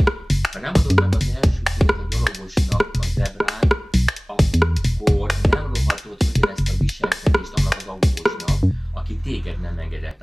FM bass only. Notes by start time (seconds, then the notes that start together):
0.30 F#1
0.75 A1
0.90 F#2
1.13 E1
1.21 F#1
1.43 E1
2.12 B1
2.72 D1
2.95 E1
3.17 E1
3.94 B1
4.39 G1
4.54 E2
4.76 D1
4.84 E1
5.07 F#1
5.75 C#2
6.36 E1
6.58 F#1
6.81 F#1
7.57 F#1
8.48 F#1
8.63 F#2
8.71 E1